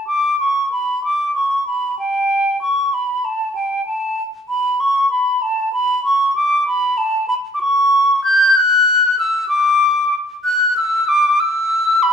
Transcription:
0, 0, Header, 1, 2, 480
1, 0, Start_track
1, 0, Key_signature, 2, "major"
1, 0, Tempo, 628931
1, 63, Time_signature, 12, 3, 24, 8
1, 9252, End_track
2, 0, Start_track
2, 0, Title_t, "Flute"
2, 0, Program_c, 0, 73
2, 53, Note_on_c, 0, 86, 84
2, 298, Note_off_c, 0, 86, 0
2, 306, Note_on_c, 0, 85, 79
2, 544, Note_off_c, 0, 85, 0
2, 549, Note_on_c, 0, 83, 77
2, 787, Note_off_c, 0, 83, 0
2, 795, Note_on_c, 0, 86, 84
2, 1027, Note_off_c, 0, 86, 0
2, 1032, Note_on_c, 0, 85, 80
2, 1271, Note_off_c, 0, 85, 0
2, 1275, Note_on_c, 0, 83, 74
2, 1511, Note_off_c, 0, 83, 0
2, 1521, Note_on_c, 0, 79, 87
2, 1985, Note_off_c, 0, 79, 0
2, 1998, Note_on_c, 0, 85, 78
2, 2243, Note_on_c, 0, 83, 73
2, 2254, Note_off_c, 0, 85, 0
2, 2479, Note_on_c, 0, 81, 80
2, 2490, Note_off_c, 0, 83, 0
2, 2706, Note_off_c, 0, 81, 0
2, 2711, Note_on_c, 0, 79, 77
2, 2940, Note_off_c, 0, 79, 0
2, 2947, Note_on_c, 0, 81, 87
2, 3221, Note_off_c, 0, 81, 0
2, 3426, Note_on_c, 0, 83, 90
2, 3665, Note_on_c, 0, 85, 92
2, 3677, Note_off_c, 0, 83, 0
2, 3895, Note_off_c, 0, 85, 0
2, 3899, Note_on_c, 0, 83, 80
2, 4137, Note_on_c, 0, 81, 90
2, 4149, Note_off_c, 0, 83, 0
2, 4369, Note_off_c, 0, 81, 0
2, 4374, Note_on_c, 0, 83, 98
2, 4608, Note_off_c, 0, 83, 0
2, 4617, Note_on_c, 0, 85, 89
2, 4848, Note_off_c, 0, 85, 0
2, 4853, Note_on_c, 0, 86, 83
2, 5086, Note_off_c, 0, 86, 0
2, 5095, Note_on_c, 0, 83, 98
2, 5324, Note_on_c, 0, 81, 91
2, 5335, Note_off_c, 0, 83, 0
2, 5555, Note_off_c, 0, 81, 0
2, 5560, Note_on_c, 0, 83, 97
2, 5605, Note_off_c, 0, 83, 0
2, 5756, Note_on_c, 0, 86, 68
2, 5802, Note_off_c, 0, 86, 0
2, 5805, Note_on_c, 0, 85, 101
2, 6285, Note_off_c, 0, 85, 0
2, 6289, Note_on_c, 0, 91, 100
2, 6534, Note_on_c, 0, 90, 116
2, 6546, Note_off_c, 0, 91, 0
2, 7010, Note_off_c, 0, 90, 0
2, 7015, Note_on_c, 0, 88, 103
2, 7234, Note_off_c, 0, 88, 0
2, 7239, Note_on_c, 0, 86, 106
2, 7748, Note_off_c, 0, 86, 0
2, 7971, Note_on_c, 0, 90, 105
2, 8200, Note_off_c, 0, 90, 0
2, 8218, Note_on_c, 0, 88, 109
2, 8460, Note_on_c, 0, 86, 104
2, 8471, Note_off_c, 0, 88, 0
2, 8701, Note_on_c, 0, 88, 121
2, 8712, Note_off_c, 0, 86, 0
2, 9178, Note_on_c, 0, 83, 104
2, 9190, Note_off_c, 0, 88, 0
2, 9252, Note_off_c, 0, 83, 0
2, 9252, End_track
0, 0, End_of_file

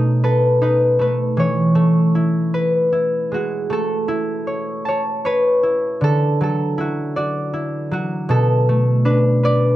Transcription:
0, 0, Header, 1, 2, 480
1, 0, Start_track
1, 0, Key_signature, 3, "major"
1, 0, Tempo, 769231
1, 870, Time_signature, 6, 3, 24, 8
1, 3760, Tempo, 758534
1, 6121, End_track
2, 0, Start_track
2, 0, Title_t, "Harp"
2, 0, Program_c, 0, 46
2, 0, Note_on_c, 0, 47, 76
2, 0, Note_on_c, 0, 57, 73
2, 0, Note_on_c, 0, 59, 68
2, 0, Note_on_c, 0, 63, 75
2, 0, Note_on_c, 0, 69, 95
2, 148, Note_on_c, 0, 71, 77
2, 149, Note_off_c, 0, 69, 0
2, 151, Note_on_c, 0, 69, 72
2, 381, Note_off_c, 0, 63, 0
2, 384, Note_on_c, 0, 63, 77
2, 388, Note_off_c, 0, 71, 0
2, 390, Note_on_c, 0, 71, 71
2, 616, Note_off_c, 0, 57, 0
2, 618, Note_on_c, 0, 57, 59
2, 630, Note_off_c, 0, 71, 0
2, 632, Note_on_c, 0, 71, 76
2, 696, Note_off_c, 0, 71, 0
2, 854, Note_on_c, 0, 52, 75
2, 870, Note_on_c, 0, 73, 85
2, 891, Note_off_c, 0, 63, 0
2, 901, Note_off_c, 0, 47, 0
2, 1090, Note_off_c, 0, 57, 0
2, 1092, Note_on_c, 0, 57, 81
2, 1144, Note_off_c, 0, 59, 0
2, 1341, Note_on_c, 0, 64, 67
2, 1522, Note_off_c, 0, 69, 0
2, 1584, Note_on_c, 0, 71, 75
2, 1622, Note_off_c, 0, 52, 0
2, 1822, Note_off_c, 0, 64, 0
2, 1825, Note_on_c, 0, 64, 68
2, 2063, Note_off_c, 0, 73, 0
2, 2069, Note_on_c, 0, 56, 55
2, 2085, Note_on_c, 0, 66, 70
2, 2106, Note_off_c, 0, 57, 0
2, 2308, Note_on_c, 0, 57, 72
2, 2325, Note_on_c, 0, 69, 84
2, 2349, Note_off_c, 0, 56, 0
2, 2544, Note_off_c, 0, 64, 0
2, 2547, Note_on_c, 0, 64, 76
2, 2789, Note_on_c, 0, 73, 61
2, 2863, Note_off_c, 0, 71, 0
2, 3027, Note_on_c, 0, 81, 67
2, 3046, Note_off_c, 0, 73, 0
2, 3048, Note_on_c, 0, 73, 78
2, 3112, Note_off_c, 0, 73, 0
2, 3275, Note_on_c, 0, 73, 70
2, 3282, Note_on_c, 0, 71, 87
2, 3512, Note_off_c, 0, 64, 0
2, 3514, Note_on_c, 0, 64, 61
2, 3605, Note_off_c, 0, 66, 0
2, 3695, Note_off_c, 0, 69, 0
2, 3749, Note_on_c, 0, 50, 69
2, 3768, Note_on_c, 0, 69, 99
2, 3787, Note_off_c, 0, 73, 0
2, 3934, Note_off_c, 0, 81, 0
2, 4001, Note_on_c, 0, 54, 72
2, 4015, Note_off_c, 0, 69, 0
2, 4018, Note_on_c, 0, 69, 72
2, 4233, Note_off_c, 0, 64, 0
2, 4236, Note_on_c, 0, 64, 70
2, 4252, Note_on_c, 0, 66, 69
2, 4393, Note_off_c, 0, 57, 0
2, 4479, Note_on_c, 0, 74, 77
2, 4481, Note_off_c, 0, 66, 0
2, 4483, Note_on_c, 0, 66, 70
2, 4572, Note_off_c, 0, 71, 0
2, 4713, Note_off_c, 0, 64, 0
2, 4715, Note_on_c, 0, 64, 73
2, 4947, Note_off_c, 0, 54, 0
2, 4955, Note_on_c, 0, 54, 65
2, 4964, Note_off_c, 0, 66, 0
2, 4966, Note_on_c, 0, 66, 71
2, 5192, Note_on_c, 0, 47, 79
2, 5200, Note_off_c, 0, 69, 0
2, 5202, Note_on_c, 0, 69, 99
2, 5230, Note_off_c, 0, 50, 0
2, 5230, Note_off_c, 0, 54, 0
2, 5445, Note_on_c, 0, 57, 72
2, 5647, Note_off_c, 0, 74, 0
2, 5673, Note_on_c, 0, 62, 68
2, 5676, Note_on_c, 0, 71, 78
2, 5739, Note_off_c, 0, 71, 0
2, 5916, Note_on_c, 0, 71, 68
2, 5925, Note_on_c, 0, 74, 99
2, 6121, Note_off_c, 0, 47, 0
2, 6121, Note_off_c, 0, 57, 0
2, 6121, Note_off_c, 0, 62, 0
2, 6121, Note_off_c, 0, 64, 0
2, 6121, Note_off_c, 0, 66, 0
2, 6121, Note_off_c, 0, 69, 0
2, 6121, Note_off_c, 0, 71, 0
2, 6121, Note_off_c, 0, 74, 0
2, 6121, End_track
0, 0, End_of_file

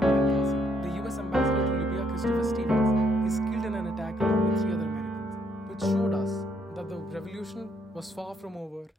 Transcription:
0, 0, Header, 1, 2, 480
1, 0, Start_track
1, 0, Key_signature, -2, "minor"
1, 0, Tempo, 882353
1, 21, Time_signature, 9, 3, 24, 8
1, 981, Tempo, 913242
1, 1461, Tempo, 972447
1, 1941, Tempo, 1073345
1, 2901, Tempo, 1032702
1, 4175, End_track
2, 0, Start_track
2, 0, Title_t, "Grand piano"
2, 0, Program_c, 0, 0
2, 0, Control_c, 0, 64, 127
2, 10, Note_on_c, 0, 61, 95
2, 11, Note_on_c, 0, 37, 54
2, 14, Note_on_c, 0, 67, 50
2, 16, Note_on_c, 0, 69, 46
2, 19, Note_on_c, 0, 76, 45
2, 31, Control_c, 0, 64, 0
2, 134, Control_c, 0, 64, 127
2, 713, Note_off_c, 0, 37, 0
2, 714, Note_off_c, 0, 67, 0
2, 715, Note_off_c, 0, 69, 0
2, 716, Note_off_c, 0, 76, 0
2, 729, Note_on_c, 0, 38, 55
2, 731, Note_on_c, 0, 60, 88
2, 734, Note_off_c, 0, 61, 0
2, 734, Note_on_c, 0, 70, 44
2, 736, Note_on_c, 0, 67, 44
2, 739, Note_on_c, 0, 74, 43
2, 749, Control_c, 0, 64, 0
2, 851, Control_c, 0, 64, 127
2, 1210, Note_on_c, 0, 58, 75
2, 1215, Note_off_c, 0, 60, 0
2, 1435, Note_off_c, 0, 38, 0
2, 1438, Note_off_c, 0, 70, 0
2, 1439, Note_off_c, 0, 67, 0
2, 1440, Note_off_c, 0, 74, 0
2, 1447, Note_on_c, 0, 57, 82
2, 1451, Note_on_c, 0, 38, 49
2, 1452, Note_on_c, 0, 72, 44
2, 1455, Note_on_c, 0, 66, 40
2, 1455, Note_on_c, 0, 75, 40
2, 1457, Note_off_c, 0, 58, 0
2, 1471, Control_c, 0, 64, 0
2, 1573, Control_c, 0, 64, 127
2, 2160, Note_off_c, 0, 38, 0
2, 2160, Note_off_c, 0, 72, 0
2, 2161, Note_off_c, 0, 66, 0
2, 2161, Note_off_c, 0, 75, 0
2, 2164, Note_off_c, 0, 57, 0
2, 2171, Note_on_c, 0, 57, 78
2, 2171, Note_on_c, 0, 67, 42
2, 2173, Note_on_c, 0, 43, 48
2, 2175, Note_on_c, 0, 70, 41
2, 2177, Note_on_c, 0, 74, 42
2, 2193, Control_c, 0, 64, 0
2, 2294, Control_c, 0, 64, 127
2, 2877, Note_off_c, 0, 67, 0
2, 2878, Note_off_c, 0, 43, 0
2, 2879, Note_off_c, 0, 70, 0
2, 2880, Note_off_c, 0, 74, 0
2, 2892, Note_on_c, 0, 55, 59
2, 2893, Note_on_c, 0, 43, 43
2, 2893, Note_on_c, 0, 67, 39
2, 2894, Note_on_c, 0, 70, 38
2, 2895, Note_off_c, 0, 57, 0
2, 2897, Note_on_c, 0, 74, 38
2, 3618, Note_off_c, 0, 55, 0
2, 4175, Note_off_c, 0, 43, 0
2, 4175, Note_off_c, 0, 67, 0
2, 4175, Note_off_c, 0, 70, 0
2, 4175, Note_off_c, 0, 74, 0
2, 4175, End_track
0, 0, End_of_file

